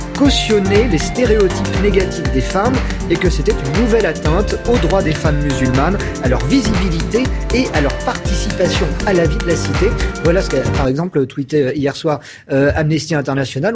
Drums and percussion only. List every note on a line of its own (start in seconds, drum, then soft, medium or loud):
0.00 open hi-hat medium
0.15 finger snap medium
0.15 closed hi-hat soft
0.15 high conga medium
0.15 cabasa medium
0.25 kick loud
0.25 closed hi-hat medium
0.25 cabasa medium
0.40 closed hi-hat soft
0.40 cabasa soft
0.50 finger snap loud
0.50 open hi-hat medium
0.65 closed hi-hat soft
0.65 mid tom medium
0.65 djembe tone medium
0.65 cabasa medium
0.75 finger snap loud
0.75 kick loud
0.75 clap loud
0.75 closed hi-hat medium
0.75 cabasa medium
0.90 high conga loud
0.90 cabasa soft
1.00 finger snap medium
1.00 mid tom loud
1.00 open hi-hat medium
1.00 djembe tone medium
1.15 closed hi-hat soft
1.15 cabasa medium
1.25 kick loud
1.25 closed hi-hat medium
1.25 low conga loud
1.25 cabasa medium
1.40 finger snap loud
1.40 high conga medium
1.40 cabasa soft
1.50 open hi-hat medium
1.50 djembe slap loud
1.50 djembe tone medium
1.64 finger snap medium
1.64 closed hi-hat soft
1.64 djembe slap medium
1.64 cabasa medium
1.74 kick loud
1.74 clap loud
1.74 closed hi-hat medium
1.74 djembe tone loud
1.74 cabasa medium
1.90 djembe tone medium
1.90 low conga medium
1.90 cabasa soft
2.00 finger snap medium
2.00 open hi-hat medium
2.00 djembe bass medium
2.15 closed hi-hat soft
2.15 cabasa medium
2.25 finger snap medium
2.25 kick loud
2.25 closed hi-hat medium
2.25 cabasa medium
2.40 closed hi-hat soft
2.40 cabasa soft
2.50 finger snap medium
2.50 open hi-hat medium
2.64 closed hi-hat soft
2.64 mid tom medium
2.64 djembe slap medium
2.64 djembe tone medium
2.64 high conga medium
2.64 low conga medium
2.64 cabasa medium
2.75 kick loud
2.75 clap loud
2.75 closed hi-hat medium
2.75 cabasa medium
2.90 finger snap medium
2.90 high conga loud
2.90 cabasa soft
3.00 mid tom loud
3.00 open hi-hat medium
3.00 djembe tone medium
3.15 finger snap medium
3.15 closed hi-hat soft
3.15 djembe slap medium
3.15 cabasa medium
3.25 kick loud
3.25 closed hi-hat medium
3.25 djembe tone medium
3.25 high conga medium
3.25 djembe bass medium
3.25 cabasa medium
3.41 cabasa soft
3.50 finger snap medium
3.50 open hi-hat medium
3.50 djembe bass medium
3.64 clap soft
3.64 closed hi-hat soft
3.64 djembe tone medium
3.64 cabasa medium
3.75 finger snap medium
3.75 kick loud
3.75 clap loud
3.75 closed hi-hat medium
3.75 cabasa medium
3.90 djembe slap medium
3.90 cabasa soft
4.00 finger snap medium
4.00 open hi-hat medium
4.15 closed hi-hat soft
4.15 high conga medium
4.15 cabasa medium
4.25 finger snap medium
4.25 kick loud
4.25 closed hi-hat medium
4.25 cabasa medium
4.40 closed hi-hat soft
4.40 cabasa soft
4.50 finger snap medium
4.50 open hi-hat medium
4.65 closed hi-hat soft
4.65 mid tom medium
4.65 djembe tone medium
4.65 cabasa medium
4.75 kick loud
4.75 clap loud
4.75 closed hi-hat medium
4.75 cabasa medium
4.89 finger snap medium
4.89 high conga medium
4.89 cabasa soft
5.00 mid tom loud
5.00 open hi-hat medium
5.00 djembe tone medium
5.15 finger snap medium
5.15 closed hi-hat soft
5.15 cabasa medium
5.24 kick loud
5.24 closed hi-hat medium
5.24 low conga loud
5.24 cabasa medium
5.41 high conga medium
5.41 cabasa soft
5.50 finger snap medium
5.50 open hi-hat medium
5.50 djembe slap medium
5.50 djembe tone medium
5.65 closed hi-hat soft
5.65 djembe slap medium
5.65 cabasa medium
5.75 finger snap medium
5.75 kick loud
5.75 clap loud
5.75 closed hi-hat medium
5.75 djembe tone loud
5.75 cabasa medium
5.89 djembe tone medium
5.89 low conga medium
5.89 cabasa soft
6.00 finger snap medium
6.00 open hi-hat medium
6.00 djembe bass medium
6.15 closed hi-hat soft
6.15 cabasa medium
6.25 kick loud
6.25 closed hi-hat medium
6.25 cabasa medium
6.40 finger snap medium
6.40 closed hi-hat soft
6.40 cabasa soft
6.50 open hi-hat medium
6.65 finger snap medium
6.65 closed hi-hat soft
6.65 mid tom medium
6.65 djembe slap medium
6.65 djembe tone medium
6.65 high conga medium
6.65 low conga medium
6.65 cabasa medium
6.75 kick loud
6.75 clap loud
6.75 closed hi-hat medium
6.75 cabasa medium
6.90 high conga medium
6.90 cabasa soft
7.00 finger snap loud
7.00 mid tom loud
7.00 open hi-hat medium
7.00 djembe tone medium
7.15 closed hi-hat soft
7.15 djembe slap medium
7.15 cabasa medium
7.24 finger snap medium
7.24 kick loud
7.24 closed hi-hat medium
7.24 djembe tone medium
7.24 high conga medium
7.24 djembe bass loud
7.24 cabasa medium
7.41 cabasa soft
7.50 finger snap medium
7.50 open hi-hat medium
7.50 djembe bass medium
7.65 clap soft
7.65 closed hi-hat soft
7.65 djembe tone medium
7.65 cabasa medium
7.75 kick loud
7.75 clap loud
7.75 closed hi-hat medium
7.75 cabasa medium
7.90 finger snap medium
7.90 djembe slap medium
7.90 cabasa soft
8.00 open hi-hat medium
8.15 finger snap medium
8.15 closed hi-hat soft
8.15 high conga medium
8.15 cabasa medium
8.25 kick loud
8.25 closed hi-hat medium
8.25 cabasa medium
8.40 closed hi-hat soft
8.40 cabasa soft
8.50 finger snap loud
8.50 open hi-hat loud
8.65 closed hi-hat soft
8.65 mid tom medium
8.65 djembe tone medium
8.65 cabasa medium
8.75 finger snap medium
8.75 kick loud
8.75 clap loud
8.75 closed hi-hat medium
8.75 cabasa medium
8.90 high conga medium
8.90 cabasa soft
9.00 finger snap medium
9.00 mid tom loud
9.00 open hi-hat medium
9.00 djembe tone medium
9.15 closed hi-hat soft
9.15 cabasa medium
9.25 kick loud
9.25 closed hi-hat medium
9.25 low conga medium
9.25 cabasa medium
9.40 finger snap medium
9.40 high conga medium
9.40 cabasa soft
9.50 open hi-hat medium
9.50 djembe slap loud
9.50 djembe tone medium
9.65 finger snap medium
9.65 closed hi-hat soft
9.65 djembe slap medium
9.65 cabasa medium
9.75 kick loud
9.75 clap loud
9.75 closed hi-hat medium
9.75 djembe tone medium
9.75 cabasa medium
9.90 djembe tone medium
9.90 low conga medium
9.90 cabasa soft
10.00 finger snap medium
10.00 open hi-hat medium
10.00 djembe bass loud
10.15 closed hi-hat soft
10.15 cabasa medium
10.25 finger snap loud
10.25 kick loud
10.25 closed hi-hat medium
10.25 cabasa medium
10.40 closed hi-hat soft
10.40 cabasa soft
10.50 finger snap medium
10.50 open hi-hat loud
10.65 closed hi-hat soft
10.65 mid tom medium
10.65 djembe slap medium
10.65 high conga medium
10.65 djembe tone medium
10.65 low conga loud
10.65 cabasa medium
10.75 kick loud
10.75 clap loud
10.75 closed hi-hat medium
10.75 cabasa medium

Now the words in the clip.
cautionner les stéréotypes négatifs des femmes et que c'était une nouvelle atteinte aux droits des femmes musulmanes, à leur visibilité et à leur participation à la vie de la cité. Voilà ce qu'a par exemple tweeté hier soir euh, Amnesty International.